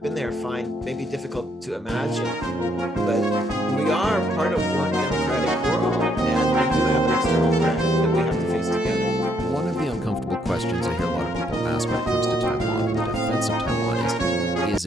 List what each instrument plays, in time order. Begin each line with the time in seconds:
Already playing: tuba F2, euphonium A3, french horn section A3 C4 F4, trumpet section A4
0.10 snare
0.27 tuba F2, concert bass drum
0.63 snare
0.81 tuba F2, concert bass drum, snare
1.34 tuba F2, concert bass drum, snare
1.70 trumpet section A4
1.87 tuba A#2, euphonium D#4, trumpet section A#4, concert bass drum, snare, crash
2.05 french horn section A#3 C#4 F4, snare
2.16 trumpet section G#4
2.24 trombone section F3 C#4, french horn section A#3 C#4 F4, trumpet section A#4, snare
2.41 tuba F2, euphonium C#4, trumpet section C5, concert bass drum, snare
2.59 french horn section A#3 C#4 F4, trumpet section A#4
2.77 trombone section F3 C#4, french horn section A#3 C#4 F4, trumpet section A#4, snare
2.95 tuba G#2, euphonium F4, trumpet section C5, concert bass drum, snare
3.12 french horn section F3 C4 F4
3.22 trumpet section C#5
3.31 french horn section F3 C4 F4, trombone section F3 C4, trumpet section C5
3.49 tuba G#2, euphonium C4, trumpet section G#4, concert bass drum, snare
3.68 french horn section F3 C4 F4, snare
3.76 trumpet section C#5
3.84 french horn section F3 C4 F4, trombone section F3 C4, trumpet section C5, snare
4.02 tuba F#2, euphonium A#3, trumpet section A#4, concert bass drum, snare, crash
4.21 french horn section A#3 D#4 F#4, snare
4.30 trumpet section C#5
4.38 trombone section F#3 D#4, french horn section A#3 D#4 F#4, trumpet section D#5, snare
4.56 tuba F#2, euphonium D#4, trumpet section A#4, concert bass drum, snare
4.74 french horn section A#3 D#4 F#4
4.92 trombone section F#3 D#4, french horn section A#3 D#4 F#4, trumpet section C5, snare
5.10 tuba D#2, euphonium C#4, trumpet section A#4, concert bass drum, snare
5.28 french horn section A#3 D#4 F#4, trumpet section G#4
5.45 trombone section F#3 D#4, french horn section A#3 D#4 F#4, trumpet section F#4
5.63 tuba A#1, trumpet section G#4, concert bass drum, snare
5.81 french horn section A#3 D#4 F#4, snare
5.91 trumpet section F#4
5.99 trombone section F#3 D#4, french horn section A#3 D#4 F#4, snare
6.17 tuba D#2, euphonium C4, trumpet section D#5, concert bass drum, snare, crash
6.35 french horn section F#3 C4 F#4, trumpet section C5, snare
6.53 french horn section F#3 C4 F#4, trombone section F#3 C4, trumpet section A#4, snare
6.70 tuba D#2, trumpet section C5, concert bass drum, snare
6.88 french horn section F#3 C4 F#4
7.06 french horn section F#3 C4 F#4, trombone section F#3 C4, trumpet section C5, snare
7.23 tuba E2, euphonium A#3, trumpet section G4, concert bass drum, snare
7.41 french horn section A#3 C4 G4
7.52 trumpet section A4
7.60 trombone section G3 C4, french horn section A#3 C4 G4, trumpet section A#4
7.77 tuba E2, euphonium G3, trumpet section C5, concert bass drum, snare
7.95 french horn section A#3 C4 G4, snare
8.05 trumpet section A4
8.13 trombone section G3 C4, french horn section A#3 C4 G4, trumpet section A#4, snare
8.31 tuba F2, euphonium A3, trumpet section A4, concert bass drum, snare, crash
8.48 french horn section F3 C4 F4, snare
8.66 french horn section F3 C4 F4, trombone section F3 C4, snare
8.84 tuba C2, concert bass drum, snare
9.02 french horn section F3 C4 F4
9.19 french horn section F3 C4 F4, trombone section F3 C4, snare
9.38 tuba F2, concert bass drum, snare
9.55 french horn section F3 C4 F4
9.74 french horn section F3 C4 F4, trombone section F3 C4
9.91 tuba C2, concert bass drum, snare
10.10 french horn section F3 C4 F4
10.27 trombone section F3 C4, french horn section F3 C4 F4
10.45 tuba A#2, trumpet section A#4, concert bass drum, snare, crash
10.63 french horn section F3 C#4 F4, snare
10.73 trumpet section G#4
10.81 french horn section F3 C#4 F4, trombone section F3 C#4, trumpet section A#4, snare
10.98 tuba F2, euphonium F4, trumpet section C5, concert bass drum, snare
11.16 french horn section F3 C#4 F4, trumpet section A#4
11.34 french horn section F3 C#4 F4, trombone section F3 C#4, trumpet section A#4, snare
11.51 tuba A#2, euphonium D#4, trumpet section D#5, concert bass drum, snare
11.71 french horn section F#3 C4 D#4
11.80 trumpet section C#5
11.88 trombone section F#3 C4, french horn section F#3 C4 D#4, trumpet section C5
12.06 tuba A#2, euphonium F#4, trumpet section D#5, concert bass drum, snare
12.24 french horn section F#3 C4 D#4, snare
12.41 trombone section F#3 C4, french horn section F#3 C4 D#4, snare
12.60 tuba A2, euphonium F4, trumpet section F5, concert bass drum, snare, crash
12.77 french horn section F3 C4 D#4, snare
12.87 trumpet section C#5
12.95 trombone section F3 D#4, french horn section F3 C4 D#4, trumpet section D#5, snare
13.13 tuba A2, euphonium C4, trumpet section F5, concert bass drum, snare
13.31 french horn section F3 C4 D#4, trumpet section D#5
13.48 french horn section F3 C4 D#4, trombone section F3 D#4, trumpet section D#5, snare
13.66 tuba A#2, euphonium C#4, trumpet section C#5, concert bass drum, snare
13.84 french horn section F3 C#4
13.94 trumpet section C5
14.02 french horn section F3 C#4, trombone section F3 C#4, trumpet section A#4
14.19 tuba F2, euphonium F4, trumpet section C#5, concert bass drum, snare
14.38 french horn section F3 C#4, snare
14.55 trombone section F3 C#4, french horn section F3 C#4, trumpet section G#4, snare
14.73 tuba F#2, euphonium D#4, trumpet section A#4, concert bass drum, snare, crash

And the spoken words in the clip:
been there find maybe difficult to imagine, but we are part of one democratic world, and we do have an external threat that we have to face together. One of the uncomfortable questions I hear a lot of people ask when it comes to Taiwan and the defense of Taiwan is is